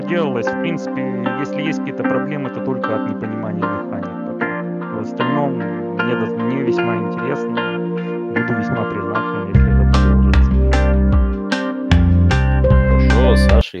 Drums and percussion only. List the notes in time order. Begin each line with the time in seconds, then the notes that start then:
9.55 kick
9.94 closed hi-hat
10.34 finger snap, kick
10.73 closed hi-hat
11.13 kick
11.52 closed hi-hat
11.91 finger snap, kick
12.31 closed hi-hat
12.70 kick
13.10 closed hi-hat
13.49 finger snap, kick